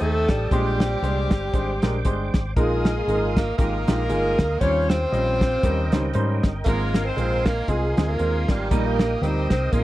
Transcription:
Already playing: tonewheel organ G5 A5 D#6
0.01 fingered electric bass D#2, tenor saxophone A3, grand piano A3 D#4 G4 D#5, saxophone section C4 D#4 A4
0.29 fingered electric bass A1, tenor saxophone G3, kick, snare, closed hi-hat
0.51 fingered electric bass A#1, grand piano A#2 G#3 D4 G4 C5, saxophone section C4 D4 G4, tonewheel organ C5 D6, kick, closed hi-hat
0.80 snare, closed hi-hat
1.02 fingered electric bass C2, grand piano G#3 D4 G4 C5, closed hi-hat
1.31 fingered electric bass G1, kick, snare, closed hi-hat
1.53 fingered electric bass G#1, grand piano G#3 D4 G4 C5, kick, closed hi-hat
1.82 fingered electric bass A#1, grand piano G#3 D4 G4 A#4, snare, closed hi-hat
2.05 fingered electric bass G1, grand piano G#3 D4 G4 C5, kick, closed hi-hat
2.34 fingered electric bass G#1, kick, snare, closed hi-hat
2.56 fingered electric bass A#1, grand piano A#2 G#3 D#4 F4 A#4, tenor saxophone G#3, saxophone section D#4 F4 G#4, tonewheel organ A#4 F5 D#6, kick, closed hi-hat
2.85 snare, closed hi-hat
3.07 fingered electric bass G#1, grand piano G#3 D#4 F4 A#4, closed hi-hat
3.36 tenor saxophone A#3, saxophone section A#4, kick, snare, closed hi-hat
3.58 fingered electric bass G#1, grand piano G#3 D#4 F4 G4, tenor saxophone A#3, saxophone section D#4 F4 A#4, kick, closed hi-hat
3.88 fingered electric bass A#1, grand piano G#3 D#4 F4 G4, snare, closed hi-hat
4.09 fingered electric bass G1, grand piano G#3 D#4 F4 G#4, closed hi-hat
4.39 fingered electric bass D2, kick, snare, closed hi-hat
4.60 fingered electric bass D#2, grand piano D#3 G3 C#4 F4 C5, tonewheel organ C4 F5 G5, tenor saxophone C#4, saxophone section F4 G4 C#5, kick, closed hi-hat
4.88 tenor saxophone C4, saxophone section F4 G4 C5, snare, closed hi-hat
5.12 fingered electric bass A#1, grand piano G3 C#4 F4 D#5, closed hi-hat
5.41 kick, snare, closed hi-hat
5.63 fingered electric bass D#2, grand piano D#3 G3 C#4 D#4 A#4, tonewheel organ A#4 D#5 G5, kick, closed hi-hat
5.92 fingered electric bass C#2, grand piano G3 C#4 D#4 C5, snare, closed hi-hat
6.14 fingered electric bass G#2, grand piano G3 C#4 D#4 C5, closed hi-hat
6.43 fingered electric bass G1, kick, snare, closed hi-hat
6.64 fingered electric bass G#1, grand piano G#2 G#3 C4 F4 A#4, tenor saxophone A#3, saxophone section D#4 F4 A#4, tonewheel organ F5 G#5 C6, kick, closed hi-hat
6.94 snare, closed hi-hat
7.05 tenor saxophone C4, saxophone section D#4 F4 C5
7.16 fingered electric bass A#1, grand piano G#3 C4 F4 C5, closed hi-hat
7.45 tenor saxophone A#3, saxophone section A#4, kick, snare, closed hi-hat
7.68 fingered electric bass C2, grand piano G#3 C4 F4 G#4, tenor saxophone G#3, saxophone section C4 F4 G#4, kick, closed hi-hat
7.97 fingered electric bass D2, grand piano G#3 C4 F4 G#4, snare, closed hi-hat
8.08 tenor saxophone A#3, saxophone section D#4 F4 A#4
8.19 fingered electric bass D#2, grand piano G#3 C4 F4 A#4, closed hi-hat
8.48 fingered electric bass G#1, tenor saxophone G3, saxophone section A#3 D#4 G4, kick, snare, closed hi-hat
8.71 fingered electric bass A#1, grand piano A#2 G3 A#3 D#4 A#4, tonewheel organ D#5 G5 D#6, kick, closed hi-hat
8.86 tenor saxophone A#3, saxophone section D#4 G4 A#4
8.99 snare, closed hi-hat
9.22 fingered electric bass D2, grand piano G3 A#3 D#4 G4, tenor saxophone C4, saxophone section D#4 G4 C5, closed hi-hat
9.50 fingered electric bass C2, tenor saxophone C4, kick, snare, closed hi-hat
9.72 fingered electric bass A#1, grand piano A#2 G#3 C4 D#4 A#4, tenor saxophone A#3, saxophone section D#4 F4 A#4, tonewheel organ D#5 G#5 C6, kick, closed hi-hat

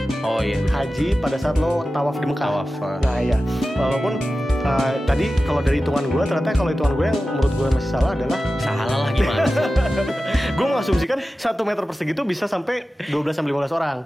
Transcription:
Already playing: tine electric piano D4 E4 G4 B4
0.09 slap bass C3, alto saxophone D5, snare
0.24 alto saxophone C5, closed hi-hat
0.38 slap bass C2, alto saxophone B4, closed hi-hat
0.53 slap bass G1, snare, closed hi-hat
0.67 slap bass A1, tine electric piano B3 E4 G4 B4, kick, closed hi-hat
0.75 tine electric piano C4
0.83 closed hi-hat
0.97 slap bass A1, closed hi-hat
1.12 kick, closed hi-hat
1.26 tine electric piano C4 E4 G4 B4, snare
1.41 slap bass A1, closed hi-hat
1.55 slap bass A2, tine electric piano C4 E4 G4 B4, kick, closed hi-hat
1.70 closed hi-hat
1.84 tine electric piano D3 C4 D#4 F#4 A4
2.14 tine electric piano D3 C4 D#4 F#4 A4 F#5
2.44 tine electric piano G5
2.74 tine electric piano A5
3.02 slap bass B1, analog synth pad D3 A3 B3 F#4, tine electric piano B3 D4 F#4 A4, kick, crash
3.32 slap bass B1, kick, closed hi-hat
3.46 tine electric piano B3 D4 F#4 A4
3.62 alto saxophone E5, snare, closed hi-hat
3.75 slap bass B1, tine electric piano B3 C4 F#4 A4
3.82 tine electric piano D4
3.91 slap bass B2, closed hi-hat
4.14 alto saxophone E5
4.20 slap bass B2, alto saxophone D5, closed hi-hat
4.49 tine electric piano B3 D4 F#4 A4, kick, closed hi-hat
4.64 slap bass B1
4.79 slap bass B2, alto saxophone A4, snare, closed hi-hat
4.94 tine electric piano B3 D4 F#4 A4
5.08 slap bass D2, alto saxophone B4, kick, open hi-hat
5.23 slap bass D2, snare
5.37 slap bass E2, analog synth pad G#3 C4 E4, tine electric piano C4 D4 G#4 B4, kick, closed hi-hat
5.67 slap bass E2, kick, closed hi-hat
5.82 tine electric piano C4 D4 G#4 B4
5.96 snare, closed hi-hat
6.10 slap bass E2, tine electric piano C4 D4 G4 B4
6.18 tine electric piano G#4
6.25 slap bass E3, closed hi-hat
6.55 slap bass E3, kick, closed hi-hat
6.84 tine electric piano C4 D4 G#4 B4, kick, closed hi-hat
6.99 slap bass E2
7.13 snare, closed hi-hat
7.27 tine electric piano C4 D4 G#4 B4
7.42 slap bass G#1, kick, open hi-hat
7.57 snare
7.71 slap bass A1, analog synth pad C3 A3 G4, tine electric piano C4 E4 G4 B4, kick, closed hi-hat
8.01 slap bass A1, kick, closed hi-hat
8.15 tine electric piano C4 E4 G4 B4
8.30 alto saxophone E5, snare, closed hi-hat
8.44 slap bass A1, tine electric piano C4 E4 G4 B4, snare
8.60 slap bass A2, alto saxophone E5, closed hi-hat
8.89 slap bass A2, alto saxophone D5, closed hi-hat
9.17 tine electric piano C4 E4 G4 B4, kick, closed hi-hat
9.33 slap bass G2
9.46 slap bass A2, alto saxophone C5, snare, closed hi-hat
9.61 tine electric piano C4 E4 G4 C5
9.76 slap bass C2, kick, open hi-hat
9.91 slap bass C2, snare
10.06 analog synth pad F#3 E4, alto saxophone E5
10.33 slap bass D2, tine electric piano C4 E4 F#4 B4, kick, snare, crash
10.65 alto saxophone D5
10.92 slap bass D2, tine electric piano C4 E4 F#4 B4, alto saxophone C#5, kick, snare

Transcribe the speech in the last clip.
Oh iya benar. Haji pada saat lo tawaf di Mekah. Tawaf. Uh. Nah iya. Walaupun uh, tadi kalau dari hitungan gue ternyata kalau hitungan gue yang menurut gue masih salah adalah salah lah gimana sih? Gue mengasumsikan satu meter persegi itu bisa sampai 12 sampai 15 orang.